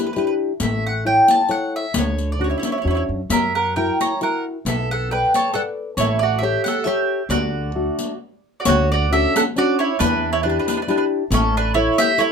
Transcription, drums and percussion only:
0.16 riq
0.60 riq
1.28 riq
1.48 riq
1.94 riq
2.18 riq
2.63 riq
3.30 riq
4.01 riq
4.21 riq
4.66 riq
5.34 riq
5.53 riq
5.98 riq
6.66 riq
6.86 riq
7.30 riq
7.99 riq
8.65 riq
9.36 riq
9.56 riq
10.00 riq
10.68 riq
10.88 riq
11.32 riq
11.98 riq
12.18 riq

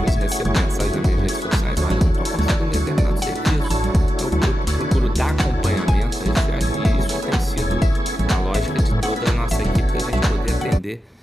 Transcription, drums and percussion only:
0.07 kick, closed hi-hat, tambourine
0.21 closed hi-hat
0.31 open hi-hat, tambourine
0.45 closed hi-hat, high conga
0.56 kick, snare, clap, closed hi-hat, tambourine
0.80 open hi-hat, tambourine
0.94 closed hi-hat, low conga
1.04 kick, closed hi-hat, tambourine
1.18 high conga
1.28 snare, open hi-hat
1.42 closed hi-hat
1.52 kick, snare, clap, closed hi-hat, tambourine, high conga
1.77 open hi-hat, tambourine
1.90 snare, closed hi-hat, high conga
2.01 kick, closed hi-hat, tambourine
2.15 closed hi-hat
2.25 open hi-hat, tambourine
2.39 snare, closed hi-hat, high conga
2.49 kick, snare, clap, closed hi-hat, tambourine
2.73 open hi-hat, tambourine, high conga
2.86 closed hi-hat, low conga
2.98 kick, closed hi-hat, tambourine
3.11 high conga, low conga
3.22 snare, open hi-hat, tambourine
3.36 closed hi-hat
3.46 kick, snare, clap, closed hi-hat, tambourine, high conga
3.71 open hi-hat, tambourine
3.84 closed hi-hat, high conga
3.95 kick, closed hi-hat, tambourine
4.08 closed hi-hat
4.18 open hi-hat, tambourine
4.32 closed hi-hat, high conga
4.43 kick, snare, clap, closed hi-hat, tambourine
4.67 snare, open hi-hat, tambourine
4.81 closed hi-hat, low conga
4.91 kick, closed hi-hat, tambourine
5.05 high conga
5.15 snare, open hi-hat
5.29 closed hi-hat
5.39 kick, snare, clap, closed hi-hat, tambourine, high conga
5.64 open hi-hat, tambourine
5.77 snare, closed hi-hat, high conga
5.88 kick, closed hi-hat, tambourine
6.02 closed hi-hat
6.12 open hi-hat, tambourine
6.26 snare, closed hi-hat, high conga
6.36 kick, snare, clap, closed hi-hat, tambourine
6.61 open hi-hat, tambourine, high conga
6.74 closed hi-hat, low conga
6.85 kick, closed hi-hat, tambourine
6.99 high conga, low conga
7.09 snare, open hi-hat, tambourine
7.22 closed hi-hat
7.33 kick, snare, clap, closed hi-hat, tambourine, high conga
7.58 open hi-hat, tambourine
7.70 closed hi-hat, high conga
7.82 kick, closed hi-hat, tambourine
7.95 closed hi-hat
8.06 open hi-hat, tambourine
8.19 closed hi-hat, high conga
8.29 kick, snare, clap, closed hi-hat, tambourine
8.54 open hi-hat, tambourine
8.68 closed hi-hat, low conga
8.79 kick, closed hi-hat, tambourine
8.91 high conga
9.03 snare, open hi-hat
9.16 closed hi-hat
9.27 kick, snare, clap, closed hi-hat, tambourine, high conga
9.51 open hi-hat, tambourine
9.65 snare, closed hi-hat, high conga
9.75 kick, closed hi-hat, tambourine
9.89 closed hi-hat
9.99 open hi-hat, tambourine
10.13 snare, closed hi-hat, high conga
10.23 kick, snare, clap, closed hi-hat, tambourine
10.48 open hi-hat, tambourine
10.61 closed hi-hat, low conga
10.72 kick, closed hi-hat, tambourine

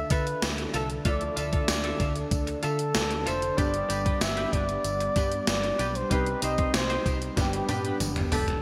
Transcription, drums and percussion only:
0.10 kick, closed hi-hat, tambourine
0.27 closed hi-hat
0.42 snare, closed hi-hat, tambourine
0.58 closed hi-hat
0.74 closed hi-hat, tambourine
0.90 closed hi-hat
1.05 kick, closed hi-hat, tambourine
1.21 closed hi-hat
1.37 closed hi-hat, tambourine
1.53 kick, closed hi-hat
1.68 snare, closed hi-hat, tambourine
1.84 closed hi-hat
2.00 kick, closed hi-hat, tambourine
2.16 closed hi-hat
2.31 kick, closed hi-hat, tambourine
2.47 closed hi-hat
2.63 closed hi-hat, tambourine
2.79 closed hi-hat
2.94 snare, closed hi-hat, tambourine
3.11 closed hi-hat
3.27 closed hi-hat, tambourine
3.42 closed hi-hat
3.58 kick, closed hi-hat, tambourine
3.74 closed hi-hat
3.90 closed hi-hat, tambourine
4.06 kick, closed hi-hat
4.21 snare, closed hi-hat, tambourine
4.37 closed hi-hat
4.53 kick, closed hi-hat
4.69 closed hi-hat
4.84 closed hi-hat, tambourine
5.00 closed hi-hat
5.16 kick, closed hi-hat, tambourine
5.32 closed hi-hat
5.47 snare, closed hi-hat, tambourine
5.63 closed hi-hat
5.79 closed hi-hat, tambourine
5.95 closed hi-hat
6.11 kick, closed hi-hat, tambourine
6.26 closed hi-hat
6.42 closed hi-hat, tambourine
6.58 kick, closed hi-hat
6.74 snare, closed hi-hat, tambourine
6.90 closed hi-hat
7.06 kick, closed hi-hat, tambourine
7.22 closed hi-hat
7.37 kick, snare, closed hi-hat, tambourine
7.53 closed hi-hat
7.69 closed hi-hat, high tom, tambourine
7.85 closed hi-hat
8.00 closed hi-hat, mid tom, tambourine
8.16 closed hi-hat, mid tom
8.32 floor tom, open hi-hat, tambourine
8.48 closed hi-hat, floor tom

